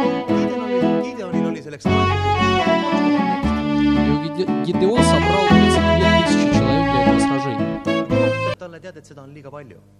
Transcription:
0.03 E3 A3 B3 C#4 E4
0.28 E2 B2 E3 G#3 B3 E4
0.81 E3 G#3 B3 E4
1.32 E3 G#3 B3 E4
1.85 F#1 F#2 C#3 F#3 A3 C#4 F#4
2.13 G#4
2.37 F#3 A3 C#4 F#4
2.64 F#3 A3 C#4 E4 F#4
2.90 F#3 A3 C#4 D4 F#4
3.18 F#3 A3 C#4 F#4
3.43 D2 D3 A3 D4 F#4
3.95 D3 A3 D4 F#4
4.47 D3 A3 D4 F#4
4.73 D3 A3 D4 F#4
4.97 E2 E3 A3 C#4 E4
5.24 G#4
5.48 E2 E3 G#3 B3 E4 F#4
5.75 E3 G#3 B3 E4
6.01 E3 G#3 B3 E4
6.26 E3 G#3 B3 D4 E4
6.51 A1 A2 E3 A3 C#4 E4
7.05 E3 A3 C#4 E4
7.58 E3 A3 C#4 E4
7.86 E3 A3 C#4 E4 C#5
8.10 A1 A2 E3 B3 C4 E4 C5
8.51 D5

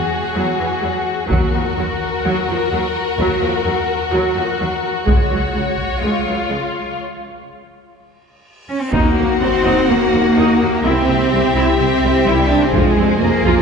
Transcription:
Already playing: F#4 G#4
0.35 E2 F#3
0.59 E2 E3
0.82 E2 F#3
1.29 D#2 F#3 F#4 A#4, taiko
1.53 D#2 F3
1.78 D#2 F#3
2.25 D#2 F#3
2.48 D#2 F3
2.71 D#2 F#3
3.17 D#2 F#3
3.41 D#2 F3
3.65 D#2 F#3
4.12 D#2 F#3
4.36 D#2 F3
4.59 D#2 F#3
5.06 C#2 G#3 C#5, taiko
5.31 C#2 F#3
5.54 C#2 G#3
5.78 taiko
6.02 C#2 G#3 F4
6.26 C#2 F#3
6.49 C#2 G#3
6.98 reverse cymbal
8.69 C#4
8.82 C4
8.93 D#2 A#3 D#4 F#4 F#5, taiko, sub drop
9.17 D#2 A#3
9.40 D#2 F#3 C4
9.64 D#2 D#4
9.88 D#2 A#3
10.12 D#2 F#3
10.36 D#2 D#4
10.60 D#2 A#3
10.83 C2 C4 E4 G4 E5
11.07 C2 C4
11.31 C2 G3
11.54 C2 E4
11.78 C2 C4
12.01 C2 G3
12.25 C2 G3 E4
12.48 C2 C4 D4
12.62 C4
12.72 F1 F2 G#3 F4 G#4 C5, taiko
12.95 F1 F2 C4
13.19 F1 F2 G#3 A#3
13.43 F1 F2 F4, taiko

